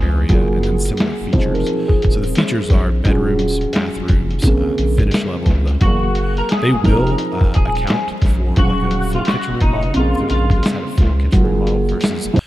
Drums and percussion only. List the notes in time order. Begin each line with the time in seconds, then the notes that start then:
0.29 kick, closed hi-hat
0.63 closed hi-hat
0.85 closed hi-hat
0.97 snare, closed hi-hat
1.33 kick, closed hi-hat
1.55 closed hi-hat
1.66 closed hi-hat
1.89 kick
2.02 kick, closed hi-hat
2.24 closed hi-hat
2.35 snare, closed hi-hat
2.70 kick, snare, closed hi-hat
3.05 kick, closed hi-hat
3.39 closed hi-hat
3.61 closed hi-hat
3.73 snare, closed hi-hat
4.08 kick, closed hi-hat
4.30 closed hi-hat
4.42 kick, closed hi-hat
4.78 closed hi-hat
4.98 kick, closed hi-hat
5.11 snare, closed hi-hat
5.46 kick, snare, closed hi-hat
5.67 closed hi-hat
5.81 kick, closed hi-hat
6.15 closed hi-hat
6.37 closed hi-hat
6.49 snare, closed hi-hat
6.84 kick, closed hi-hat
7.07 closed hi-hat
7.18 closed hi-hat
7.41 kick
7.54 kick, closed hi-hat
7.75 closed hi-hat
7.87 snare, closed hi-hat
8.22 kick, snare, closed hi-hat
8.56 kick, closed hi-hat
8.91 closed hi-hat
9.13 closed hi-hat
9.25 snare, closed hi-hat
9.60 kick, closed hi-hat
9.83 closed hi-hat
9.94 closed hi-hat
10.30 closed hi-hat
10.50 kick, closed hi-hat
10.63 snare, closed hi-hat
10.97 kick, snare, closed hi-hat
11.32 kick, closed hi-hat
11.67 closed hi-hat
11.89 closed hi-hat
12.01 snare, closed hi-hat
12.36 closed hi-hat